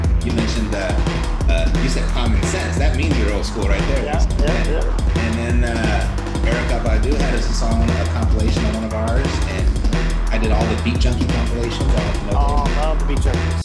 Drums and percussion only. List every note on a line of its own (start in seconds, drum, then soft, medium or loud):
0.04 kick loud
0.04 closed hi-hat medium
0.21 closed hi-hat medium
0.21 tambourine medium
0.30 snare medium
0.30 closed hi-hat soft
0.38 snare loud
0.38 closed hi-hat medium
0.55 closed hi-hat medium
0.55 open hi-hat medium
0.55 tambourine medium
0.64 snare soft
0.72 snare loud
0.72 closed hi-hat medium
0.81 snare loud
0.81 closed hi-hat medium
0.89 kick loud
0.89 snare loud
0.89 closed hi-hat medium
0.89 tambourine medium
0.98 snare loud
0.98 snare soft
0.98 closed hi-hat medium
1.06 snare loud
1.06 closed hi-hat medium
1.06 open hi-hat medium
1.15 kick medium
1.15 snare soft
1.24 snare loud
1.24 closed hi-hat loud
1.24 open hi-hat medium
1.24 tambourine medium
1.32 snare soft
1.41 kick loud
1.41 closed hi-hat medium
1.49 snare soft
1.58 kick medium
1.58 closed hi-hat medium
1.58 tambourine medium
1.66 snare medium
1.75 snare loud
1.75 closed hi-hat medium
1.92 closed hi-hat medium
1.92 tambourine medium
2.09 closed hi-hat medium
2.17 snare medium
2.26 kick loud
2.26 closed hi-hat medium
2.26 tambourine medium
2.34 snare soft
2.34 closed hi-hat soft
2.43 snare loud
2.43 closed hi-hat medium
2.51 closed hi-hat soft
2.60 closed hi-hat medium
2.60 tambourine medium
2.77 kick loud
2.77 closed hi-hat medium
2.94 closed hi-hat medium
2.94 tambourine medium
3.03 snare medium
3.03 closed hi-hat soft
3.11 snare loud
3.11 closed hi-hat medium
3.28 closed hi-hat medium
3.28 open hi-hat medium
3.28 tambourine medium
3.37 snare soft
3.45 closed hi-hat medium
3.54 snare soft
3.62 kick loud
3.62 closed hi-hat medium
3.62 tambourine medium
3.71 snare soft
3.79 snare loud
3.79 closed hi-hat medium
3.79 open hi-hat medium
3.88 kick medium
3.88 snare soft
3.96 snare loud
3.96 closed hi-hat medium
3.96 tambourine medium
4.13 kick loud
4.13 closed hi-hat medium
4.22 snare soft
4.30 kick medium
4.30 closed hi-hat medium
4.30 tambourine medium
4.39 snare medium
4.47 snare loud
4.47 closed hi-hat medium
4.64 closed hi-hat medium
4.64 tambourine medium
4.82 closed hi-hat medium
4.90 snare medium
4.99 kick loud
4.99 closed hi-hat medium
4.99 tambourine medium
5.07 snare soft
5.07 closed hi-hat soft
5.16 snare loud
5.16 closed hi-hat medium
5.24 closed hi-hat soft
5.33 closed hi-hat medium
5.33 tambourine medium
5.50 kick loud
5.50 closed hi-hat medium
5.67 closed hi-hat medium
5.67 tambourine medium
5.75 snare medium
5.75 closed hi-hat soft
5.84 snare loud
5.84 closed hi-hat medium
6.01 closed hi-hat medium
6.01 open hi-hat medium
6.01 tambourine medium
6.09 snare soft
6.18 snare loud
6.18 closed hi-hat medium
6.26 snare loud
6.26 closed hi-hat medium
6.35 kick loud
6.35 snare loud
6.35 closed hi-hat medium
6.35 tambourine medium
6.44 snare loud
6.44 snare soft
6.44 closed hi-hat medium
6.52 snare loud
6.52 closed hi-hat medium
6.52 open hi-hat medium
6.61 kick medium
6.61 snare soft
6.69 snare loud
6.69 closed hi-hat loud
6.69 open hi-hat medium
6.69 tambourine medium
6.78 snare soft
6.86 kick loud
6.86 closed hi-hat medium
6.95 snare soft
7.03 kick medium
7.03 closed hi-hat medium
7.03 tambourine medium
7.12 snare medium
7.20 snare loud
7.20 closed hi-hat medium
7.37 closed hi-hat medium
7.37 closed hi-hat loud
7.37 tambourine medium
7.54 closed hi-hat medium
7.63 snare medium
7.71 kick loud
7.71 closed hi-hat medium
7.71 tambourine medium
7.80 snare soft
7.80 closed hi-hat soft
7.88 snare loud
7.88 closed hi-hat medium
7.97 closed hi-hat soft
8.05 closed hi-hat medium
8.05 closed hi-hat loud
8.05 tambourine medium
8.22 kick loud
8.22 closed hi-hat medium
8.31 snare soft
8.39 kick medium
8.39 closed hi-hat loud
8.39 closed hi-hat medium
8.39 tambourine medium
8.48 snare medium
8.48 closed hi-hat soft
8.57 snare loud
8.57 closed hi-hat medium
8.74 closed hi-hat medium
8.74 open hi-hat medium
8.74 tambourine medium
8.82 snare soft
8.82 tambourine soft
8.91 closed hi-hat medium
9.08 kick loud
9.08 closed hi-hat medium
9.08 closed hi-hat loud
9.08 tambourine medium
9.16 snare soft
9.16 tambourine soft
9.25 snare loud
9.25 closed hi-hat medium
9.33 kick medium
9.33 snare loud
9.33 closed hi-hat medium
9.42 snare loud
9.42 closed hi-hat loud
9.42 closed hi-hat medium
9.42 tambourine medium
9.50 snare loud
9.50 closed hi-hat medium
9.59 kick loud
9.59 closed hi-hat medium
9.59 crash medium
9.67 snare soft
9.76 kick medium
9.76 closed hi-hat medium
9.76 tambourine medium
9.84 snare medium
9.93 snare loud
9.93 closed hi-hat medium
10.10 closed hi-hat loud
10.10 closed hi-hat medium
10.10 tambourine medium
10.27 closed hi-hat medium
10.36 snare medium
10.44 kick loud
10.44 closed hi-hat loud
10.44 closed hi-hat medium
10.44 tambourine medium
10.53 snare soft
10.53 closed hi-hat soft
10.61 snare loud
10.61 closed hi-hat medium
10.70 closed hi-hat soft
10.78 closed hi-hat medium
10.78 closed hi-hat loud
10.78 tambourine medium
10.95 kick loud
10.95 closed hi-hat medium
11.12 closed hi-hat medium
11.12 tambourine medium
11.21 snare medium
11.21 closed hi-hat soft
11.29 snare loud
11.29 closed hi-hat medium
11.46 closed hi-hat medium
11.46 open hi-hat medium
11.46 tambourine medium
11.55 snare soft
11.63 snare loud
11.63 closed hi-hat medium
11.72 snare loud
11.72 closed hi-hat medium
11.80 kick loud
11.80 snare loud
11.80 closed hi-hat loud
11.80 closed hi-hat medium
11.80 tambourine medium
11.89 snare soft
11.89 snare loud
11.89 closed hi-hat medium
11.97 snare loud
11.97 closed hi-hat medium
11.97 open hi-hat medium
12.06 kick medium
12.06 snare soft
12.15 snare loud
12.15 closed hi-hat loud
12.15 open hi-hat medium
12.15 tambourine medium
12.23 snare soft
12.32 kick loud
12.32 closed hi-hat medium
12.40 snare soft
12.49 kick medium
12.49 closed hi-hat medium
12.49 tambourine medium
12.57 snare medium
12.66 snare loud
12.66 closed hi-hat medium
12.83 closed hi-hat medium
12.83 tambourine medium
13.00 closed hi-hat medium
13.08 snare medium
13.17 kick loud
13.17 closed hi-hat medium
13.17 tambourine medium
13.25 snare soft
13.25 closed hi-hat soft
13.34 snare loud
13.34 closed hi-hat medium
13.42 closed hi-hat soft
13.51 closed hi-hat medium
13.51 tambourine medium